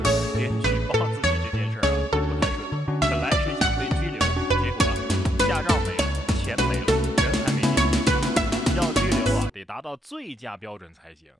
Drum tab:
CC |x---------------|----------------|----------------|----------------|
HH |----------------|----------------|xxxxxxxxxxxxxxxx|xxxxxxxxxxxxxxox|
SD |o---o---o---o---|o---o---o---o---|o-o-o-o-o-o-o-o-|oooooooooooooo--|
BD |----------------|o-----o-o-o-----|o--o--o---o-----|o-----o-o-o-----|